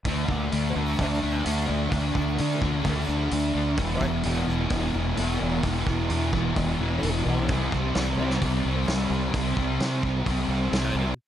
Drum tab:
HH |o---o---o---o---|o---o---o---o---|o---o---o---o---|o---o---o---o---|
SD |----------------|----------------|----------------|----------------|
BD |o-o-----o-------|o-o---o-o-------|o-o-----o-------|o-o---o-o-------|

HH |o---o---o---o---|o---o---o---o---|
SD |----o--o----o---|----o-------o---|
BD |o-o-----o-------|o-o---o-o-------|